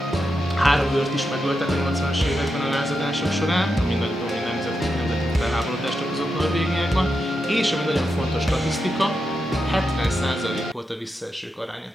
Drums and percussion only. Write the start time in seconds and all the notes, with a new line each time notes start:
0.13 snare, ride
0.65 kick, ride
1.18 ride
1.69 snare, ride
2.21 kick, crash
2.47 ride
2.73 ride
3.25 snare, ride
3.77 kick, ride
4.29 ride
4.82 snare, ride
5.35 kick, crash
5.61 ride
5.87 ride
6.40 snare, ride
6.92 kick, ride
7.43 ride
7.95 snare, ride
8.48 kick, crash
8.74 ride
9.00 ride
9.52 snare, ride
10.05 kick, ride
10.57 ride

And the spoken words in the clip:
Három őrt is megöltek a 80-as években a lázadások során, ami, nagy, ami nemzet, nemzeti felháborodást okozott Norvégiákban, és ami nagyon fontos statisztika, 70% volt a visszaesők aránya.